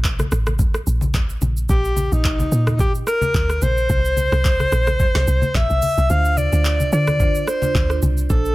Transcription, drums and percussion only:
0.04 kick, clap, shaker
0.19 cross-stick, high conga, shaker
0.32 cross-stick, shaker
0.47 cross-stick, high conga, shaker
0.59 kick, low conga, shaker
0.74 cross-stick, shaker
0.87 shaker
1.01 high conga, shaker
1.14 kick, snare, clap, low conga, shaker
1.30 shaker
1.42 high conga, shaker
1.57 shaker
1.69 kick, shaker
1.85 shaker
1.96 high conga, shaker
2.12 shaker
2.25 kick, clap, shaker
2.39 high conga, shaker
2.52 shaker
2.67 cross-stick, high conga, shaker
2.79 kick, low conga, shaker
2.95 shaker
3.07 cross-stick, shaker
3.21 high conga, shaker
3.34 kick, clap, low conga, shaker
3.50 cross-stick, shaker
3.62 high conga, shaker
3.77 shaker
3.90 kick, shaker
4.05 shaker
4.17 high conga, shaker
4.32 cross-stick, shaker
4.44 kick, clap, low conga, shaker
4.60 cross-stick, high conga, shaker
4.72 cross-stick, shaker
4.87 cross-stick, high conga, shaker
5.00 kick, low conga, shaker
5.15 cross-stick, snare, shaker
5.28 shaker
5.42 high conga, shaker
5.55 kick, snare, clap, low conga, shaker
5.70 shaker
5.82 open hi-hat, high conga, shaker
5.97 shaker
6.10 shaker
6.25 shaker
6.37 high conga, shaker
6.53 shaker
6.65 clap, shaker
6.80 high conga, shaker
6.93 shaker
7.07 cross-stick, high conga, shaker
7.20 kick, low conga, shaker
7.35 shaker
7.47 cross-stick, shaker
7.62 high conga, shaker
7.75 kick, clap, low conga, shaker
7.90 cross-stick, shaker
8.02 high conga, shaker
8.18 shaker
8.30 kick, shaker
8.45 shaker

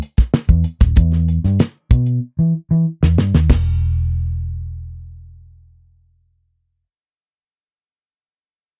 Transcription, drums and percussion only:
0.02 closed hi-hat
0.17 kick, snare, closed hi-hat
0.34 snare, closed hi-hat
0.49 kick
0.64 closed hi-hat
0.80 kick, snare, closed hi-hat
0.96 kick, closed hi-hat
1.12 snare, closed hi-hat
1.28 closed hi-hat
1.44 snare, closed hi-hat
1.59 snare, closed hi-hat
1.91 kick, closed hi-hat
2.06 closed hi-hat
3.03 snare
3.18 snare
3.35 snare
3.50 kick, snare, splash

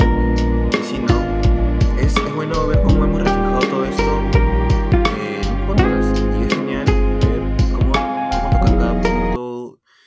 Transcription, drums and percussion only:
0.00 kick, closed hi-hat
0.36 closed hi-hat, tambourine
0.72 cross-stick, closed hi-hat
1.08 kick, closed hi-hat, tambourine
1.43 kick, closed hi-hat
1.80 kick, closed hi-hat, tambourine
2.03 kick
2.16 cross-stick, closed hi-hat
2.54 closed hi-hat, tambourine
2.74 kick
2.89 kick, closed hi-hat
3.25 closed hi-hat, tambourine
3.61 cross-stick, closed hi-hat
3.97 closed hi-hat, tambourine
4.33 kick, closed hi-hat
4.70 kick, closed hi-hat, tambourine
4.92 kick
5.05 cross-stick, closed hi-hat
5.43 closed hi-hat, tambourine
5.78 kick, closed hi-hat
6.14 closed hi-hat, tambourine
6.50 cross-stick, closed hi-hat
6.86 kick, closed hi-hat, tambourine
7.21 kick, closed hi-hat
7.59 kick, closed hi-hat, tambourine
7.81 kick
7.94 cross-stick, closed hi-hat
8.32 closed hi-hat, tambourine
8.52 kick
8.67 kick, closed hi-hat
9.03 closed hi-hat, tambourine

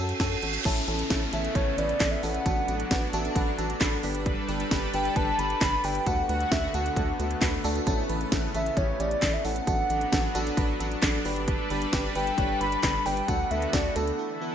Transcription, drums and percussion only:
0.09 closed hi-hat
0.20 kick, snare, closed hi-hat
0.42 closed hi-hat
0.54 closed hi-hat
0.65 kick, closed hi-hat, crash
0.88 closed hi-hat
0.99 closed hi-hat
1.10 kick, snare, closed hi-hat
1.33 closed hi-hat
1.45 closed hi-hat
1.55 kick, closed hi-hat
1.78 closed hi-hat
1.89 closed hi-hat
2.00 kick, snare, clap, closed hi-hat
2.23 open hi-hat
2.34 closed hi-hat
2.46 kick, closed hi-hat
2.68 closed hi-hat
2.80 closed hi-hat
2.91 kick, snare, closed hi-hat
3.13 closed hi-hat
3.25 closed hi-hat
3.36 kick, closed hi-hat
3.59 closed hi-hat
3.70 closed hi-hat
3.81 kick, snare, clap, closed hi-hat
4.03 open hi-hat
4.15 closed hi-hat
4.26 kick, closed hi-hat
4.49 closed hi-hat
4.60 closed hi-hat
4.71 kick, snare, closed hi-hat
4.94 closed hi-hat
5.05 closed hi-hat
5.16 kick, closed hi-hat
5.39 closed hi-hat
5.50 closed hi-hat
5.61 kick, snare, clap, closed hi-hat
5.84 open hi-hat
5.95 closed hi-hat
6.06 kick, closed hi-hat
6.29 closed hi-hat
6.40 closed hi-hat
6.52 kick, snare, closed hi-hat
6.74 closed hi-hat
6.86 closed hi-hat
6.96 kick, closed hi-hat
7.20 closed hi-hat
7.31 closed hi-hat
7.41 kick, snare, clap, closed hi-hat
7.64 open hi-hat
7.75 closed hi-hat
7.87 kick, closed hi-hat
8.09 closed hi-hat
8.21 closed hi-hat
8.32 kick, snare, closed hi-hat
8.54 closed hi-hat
8.66 closed hi-hat
8.77 kick, closed hi-hat
9.00 closed hi-hat
9.11 closed hi-hat
9.22 kick, snare, clap, closed hi-hat
9.45 open hi-hat
9.56 closed hi-hat
9.67 kick, closed hi-hat
9.90 closed hi-hat
10.01 closed hi-hat
10.12 kick, snare, closed hi-hat
10.35 closed hi-hat
10.47 closed hi-hat
10.57 kick, closed hi-hat
10.80 closed hi-hat
10.91 closed hi-hat
11.02 kick, snare, clap, closed hi-hat
11.25 open hi-hat
11.36 closed hi-hat
11.48 kick, closed hi-hat
11.70 closed hi-hat
11.82 closed hi-hat
11.93 kick, snare, closed hi-hat
12.15 closed hi-hat
12.27 closed hi-hat
12.38 kick, closed hi-hat
12.61 closed hi-hat
12.72 closed hi-hat
12.83 kick, snare, clap, closed hi-hat
13.06 open hi-hat
13.17 closed hi-hat
13.28 kick, closed hi-hat
13.51 closed hi-hat
13.62 closed hi-hat
13.73 kick, snare, closed hi-hat
13.96 closed hi-hat
14.07 closed hi-hat

